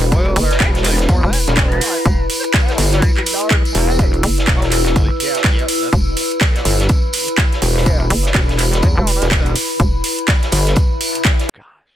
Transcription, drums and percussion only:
0.12 kick loud
0.12 closed hi-hat medium
0.12 tambourine medium
0.36 open hi-hat loud
0.36 tambourine medium
0.51 snare medium
0.51 closed hi-hat soft
0.60 kick loud
0.60 snare loud
0.60 clap loud
0.60 closed hi-hat medium
0.60 tambourine medium
0.75 snare medium
0.75 closed hi-hat soft
0.85 clap soft
0.85 open hi-hat loud
0.85 tambourine medium
0.99 snare medium
0.99 closed hi-hat medium
1.09 kick loud
1.09 closed hi-hat medium
1.09 tambourine medium
1.33 open hi-hat loud
1.33 tambourine medium
1.47 snare soft
1.47 closed hi-hat medium
1.57 kick loud
1.57 snare loud
1.57 clap loud
1.57 closed hi-hat medium
1.57 tambourine loud
1.72 closed hi-hat soft
1.81 open hi-hat loud
1.81 tambourine medium
2.06 kick loud
2.06 closed hi-hat medium
2.06 tambourine loud
2.30 open hi-hat loud
2.30 tambourine medium
2.44 closed hi-hat soft
2.54 kick loud
2.54 snare loud
2.54 clap loud
2.54 closed hi-hat medium
2.54 tambourine medium
2.68 snare medium
2.68 closed hi-hat soft
2.78 open hi-hat loud
2.78 tambourine medium
2.92 snare soft
2.92 closed hi-hat medium
3.02 kick loud
3.02 closed hi-hat medium
3.02 tambourine medium
3.17 clap soft
3.26 open hi-hat loud
3.26 tambourine medium
3.41 closed hi-hat medium
3.51 kick loud
3.51 clap loud
3.51 closed hi-hat medium
3.51 tambourine medium
3.65 closed hi-hat soft
3.65 tambourine medium
3.75 open hi-hat loud
3.90 tambourine medium
3.99 kick loud
3.99 closed hi-hat medium
4.14 closed hi-hat soft
4.23 open hi-hat loud
4.23 tambourine medium
4.38 snare medium
4.38 closed hi-hat soft
4.47 kick loud
4.47 snare loud
4.47 clap loud
4.47 closed hi-hat medium
4.47 tambourine medium
4.62 snare medium
4.62 closed hi-hat soft
4.72 clap soft
4.72 open hi-hat loud
4.72 tambourine medium
4.86 snare medium
4.86 closed hi-hat medium
4.96 kick loud
4.96 closed hi-hat medium
4.96 tambourine medium
5.20 open hi-hat loud
5.20 tambourine medium
5.35 snare soft
5.35 closed hi-hat medium
5.44 kick loud
5.44 snare loud
5.44 clap loud
5.44 closed hi-hat medium
5.44 tambourine medium
5.59 closed hi-hat soft
5.68 open hi-hat loud
5.68 tambourine medium
5.93 kick loud
5.93 closed hi-hat medium
5.93 tambourine loud
6.16 open hi-hat loud
6.16 tambourine medium
6.31 closed hi-hat soft
6.41 kick loud
6.41 snare loud
6.41 clap loud
6.41 closed hi-hat medium
6.41 tambourine medium
6.56 snare medium
6.56 closed hi-hat soft
6.65 open hi-hat loud
6.65 tambourine medium
6.80 snare medium
6.80 closed hi-hat medium
6.89 kick loud
6.89 closed hi-hat medium
6.89 tambourine medium
7.13 open hi-hat loud
7.13 tambourine medium
7.28 closed hi-hat medium
7.38 kick loud
7.38 snare loud
7.38 clap loud
7.38 closed hi-hat medium
7.38 tambourine medium
7.52 snare soft
7.52 closed hi-hat soft
7.62 open hi-hat loud
7.62 tambourine medium
7.76 snare soft
7.86 kick loud
7.86 closed hi-hat medium
7.86 tambourine loud
8.10 open hi-hat loud
8.10 tambourine medium
8.25 snare medium
8.25 closed hi-hat soft
8.34 kick loud
8.34 snare loud
8.34 clap loud
8.34 closed hi-hat medium
8.34 tambourine loud
8.49 snare medium
8.49 closed hi-hat soft
8.59 clap soft
8.59 open hi-hat loud
8.59 tambourine medium
8.73 snare medium
8.73 closed hi-hat medium
8.82 kick loud
8.82 closed hi-hat medium
8.82 tambourine medium
9.07 open hi-hat loud
9.07 tambourine medium
9.22 snare soft
9.22 closed hi-hat medium
9.31 kick loud
9.31 snare loud
9.31 clap loud
9.31 closed hi-hat medium
9.31 tambourine loud
9.46 closed hi-hat soft
9.56 open hi-hat loud
9.56 tambourine medium
9.80 kick loud
9.80 closed hi-hat medium
9.80 tambourine medium
10.04 open hi-hat loud
10.04 tambourine medium
10.19 closed hi-hat soft
10.28 kick loud
10.28 snare loud
10.28 clap loud
10.28 closed hi-hat medium
10.28 tambourine medium
10.43 snare medium
10.43 closed hi-hat soft
10.52 open hi-hat loud
10.52 tambourine medium
10.67 snare medium
10.67 closed hi-hat medium
10.76 kick loud
10.76 closed hi-hat medium
10.76 tambourine loud
11.01 open hi-hat loud
11.01 tambourine medium
11.15 closed hi-hat medium
11.24 kick loud
11.24 snare loud
11.24 clap loud
11.24 closed hi-hat medium
11.24 tambourine medium
11.39 snare medium
11.39 closed hi-hat soft

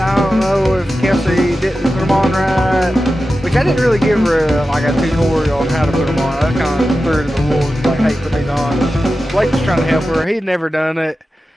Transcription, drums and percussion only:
0.07 tambourine soft
0.17 snare loud
0.17 ride medium
0.17 tambourine soft
0.31 snare soft
0.31 tambourine soft
0.41 ride medium
0.41 tambourine medium
0.55 tambourine soft
0.65 kick loud
0.65 ride medium
0.65 tambourine soft
0.79 tambourine soft
0.89 ride medium
0.89 tambourine medium
1.03 snare medium
1.03 tambourine soft
1.13 snare loud
1.13 open hi-hat medium
1.13 tambourine soft
1.27 kick medium
1.27 tambourine soft
1.37 snare loud
1.37 ride medium
1.37 tambourine medium
1.51 snare soft
1.51 tambourine soft
1.62 ride medium
1.62 tambourine soft
1.76 tambourine soft
1.84 snare loud
1.84 ride medium
1.84 tambourine medium
1.99 ride soft
1.99 tambourine soft
2.09 snare soft
2.09 ride medium
2.09 tambourine soft
2.23 snare loud
2.23 ride medium
2.23 tambourine soft
2.33 ride soft
2.33 tambourine medium
2.48 snare soft
2.48 ride medium
2.48 tambourine soft
2.57 kick loud
2.57 ride medium
2.57 tambourine soft
2.72 snare soft
2.72 tambourine soft
2.82 ride medium
2.82 tambourine medium
2.96 snare medium
2.96 tambourine soft
3.06 snare loud
3.06 ride medium
3.06 tambourine soft
3.20 snare medium
3.20 tambourine soft
3.29 kick medium
3.29 ride medium
3.29 tambourine medium
3.43 snare soft
3.43 tambourine soft
3.53 kick loud
3.53 ride medium
3.53 tambourine soft
3.67 snare medium
3.67 tambourine soft
3.77 ride medium
3.77 tambourine medium
3.92 tambourine soft
4.01 snare loud
4.01 ride medium
4.01 tambourine soft
4.15 snare soft
4.15 tambourine soft
4.25 ride medium
4.25 tambourine medium
4.40 tambourine soft
4.49 kick loud
4.49 ride loud
4.49 tambourine soft
4.64 tambourine soft
4.72 ride medium
4.72 tambourine medium
4.87 snare medium
4.87 tambourine soft
4.97 snare loud
4.97 open hi-hat medium
4.97 tambourine soft
5.12 kick loud
5.12 tambourine soft
5.21 kick medium
5.21 ride medium
5.21 tambourine medium
5.35 snare soft
5.35 tambourine soft
5.45 kick loud
5.45 ride medium
5.45 tambourine soft
5.59 snare soft
5.59 tambourine soft
5.69 ride medium
5.69 tambourine medium
5.82 kick loud
5.82 ride medium
5.82 tambourine soft
5.93 snare soft
5.93 tambourine soft
6.07 ride medium
6.07 tambourine soft
6.17 snare soft
6.17 ride medium
6.17 tambourine medium
6.31 tambourine soft
6.41 kick loud
6.41 ride medium
6.41 tambourine soft
6.55 snare medium
6.55 tambourine soft
6.65 ride medium
6.65 tambourine medium
6.79 snare medium
6.79 tambourine soft
6.90 snare loud
6.90 ride medium
6.90 tambourine soft
7.04 snare medium
7.04 tambourine soft
7.13 kick medium
7.13 ride medium
7.13 tambourine medium
7.28 snare soft
7.28 tambourine soft
7.37 kick loud
7.37 ride loud
7.37 tambourine soft
7.50 snare medium
7.50 tambourine soft
7.61 ride medium
7.61 tambourine medium
7.75 tambourine soft
7.84 snare loud
7.84 ride medium
7.84 tambourine soft
7.99 snare soft
7.99 tambourine soft
8.09 ride medium
8.09 tambourine medium
8.23 tambourine soft
8.32 kick loud
8.32 ride medium
8.32 tambourine soft
8.47 tambourine soft
8.57 ride medium
8.57 tambourine medium
8.71 snare soft
8.71 tambourine soft
8.81 snare loud
8.81 open hi-hat medium
8.81 tambourine soft
8.95 kick loud
8.95 tambourine soft
9.04 snare loud
9.04 ride medium
9.04 tambourine medium
9.19 snare soft
9.19 tambourine soft
9.29 ride medium
9.29 tambourine soft
9.43 tambourine soft
9.53 snare loud
9.53 ride medium
9.53 tambourine medium
9.66 ride soft
9.66 tambourine soft
9.77 snare soft
9.77 ride medium
9.77 tambourine soft
9.91 snare loud
9.91 ride medium
9.91 tambourine soft
10.00 ride soft
10.00 tambourine medium
10.14 snare soft
10.14 ride medium
10.14 tambourine soft

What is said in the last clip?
I don't know if Kelsey didn't put them on right, which I didn't really give her a, like a tutorial on how to put them on. I just kind of threw her to the wolves and like, hey, put these on. Blake was trying to help her. He'd never done it,